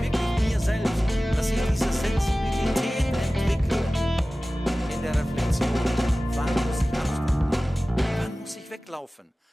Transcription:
Already playing: string section D3 F3 A#3 F4
0.14 picked electric bass A#1, overdriven electric guitar F4, snare, closed hi-hat
0.37 picked electric bass A1, string section C3 G3 A3 E4, overdriven electric guitar A3, kick, closed hi-hat, sub drop
0.50 closed hi-hat
0.62 closed hi-hat
0.85 snare, closed hi-hat
0.97 snare
1.09 picked electric bass E1, overdriven electric guitar A3, closed hi-hat
1.33 kick, closed hi-hat
1.56 overdriven electric guitar A3, snare, closed hi-hat
1.69 kick
1.80 snare, closed hi-hat
1.93 snare
2.04 overdriven electric guitar A3, closed hi-hat
2.17 overdriven electric guitar G4, kick
2.27 kick, closed hi-hat
2.52 closed hi-hat
2.65 overdriven electric guitar A3, snare
2.76 overdriven electric guitar C4, snare, closed hi-hat
2.99 picked electric bass E1, overdriven electric guitar C4, kick, closed hi-hat
3.13 snare
3.23 closed hi-hat
3.36 overdriven electric guitar G3
3.47 overdriven electric guitar E4, kick, closed hi-hat
3.59 kick
3.71 overdriven electric guitar A3, snare, closed hi-hat
3.95 overdriven electric guitar E4, closed hi-hat
4.18 picked electric bass A#1, string section D3 F3 A#3 F4, kick, closed hi-hat
4.31 closed hi-hat
4.43 closed hi-hat
4.66 snare, closed hi-hat
4.79 snare
4.90 picked electric bass F1, closed hi-hat
5.13 kick, closed hi-hat
5.37 picked electric bass A#1, snare, closed hi-hat
5.50 kick
5.61 snare, closed hi-hat
5.74 snare
5.85 snare, closed hi-hat
5.97 snare, closed hi-hat
6.08 kick, closed hi-hat
6.33 closed hi-hat
6.46 snare
6.56 snare, closed hi-hat
6.80 picked electric bass F1, kick, closed hi-hat
6.93 snare
7.04 picked electric bass D2, closed hi-hat
7.28 kick, closed hi-hat
7.41 kick
7.52 picked electric bass F1, snare, closed hi-hat
7.76 closed hi-hat
7.88 picked electric bass A#1
7.99 picked electric bass A1, string section C3 G3 A3 E4, overdriven electric guitar A3, kick, snare, crash

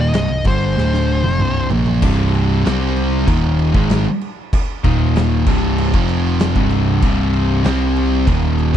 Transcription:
Already playing: picked electric bass D#1, distorted electric guitar D#2 A#2 D#3
0.01 lead electric guitar D#5
0.14 picked electric bass C1, distorted electric guitar C2 G2, snare, ride
0.29 picked electric bass C1, distorted electric guitar C2 G2
0.45 picked electric bass G1, distorted electric guitar G2 D3 G3, lead electric guitar C5, kick, ride
0.76 picked electric bass D1, distorted electric guitar D2 A2 D3, snare
0.94 snare
1.24 picked electric bass F1, distorted electric guitar F2 C3, high tom
1.39 picked electric bass C1, distorted electric guitar C2 G2 C3, mid tom
1.71 picked electric bass A#1, distorted electric guitar A#2 F3 A#3, floor tom
1.86 floor tom
2.02 picked electric bass C1, distorted electric guitar C2 G2 C3, kick, crash
2.34 crash
2.64 picked electric bass C2, distorted electric guitar C3 G3 C4, snare, crash
2.97 crash
3.27 picked electric bass D#1, distorted electric guitar D#2 A#2 D#3, kick, crash
3.59 crash
3.73 picked electric bass G#1, distorted electric guitar G#2 D#3 G#3, kick
3.90 snare, crash
4.21 crash
4.53 kick, crash
4.84 picked electric bass D#1, distorted electric guitar D#2 A#2 D#3, kick, crash
5.16 snare, crash
5.46 picked electric bass C1, distorted electric guitar C2 G2 C3, kick, crash
5.78 crash
5.94 picked electric bass F1, distorted electric guitar F2 C3 F3, kick
6.09 crash
6.39 snare, crash
6.55 picked electric bass C1, distorted electric guitar C2 G2 C3, kick
6.70 crash
7.02 picked electric bass C1, distorted electric guitar C2 G2 C3, kick, crash
7.33 crash
7.64 picked electric bass C2, distorted electric guitar C3 G3 C4, snare, crash
7.96 crash
8.27 picked electric bass D#1, distorted electric guitar D#2 A#2 D#3, kick, crash
8.59 crash
8.73 overdriven electric guitar G#2

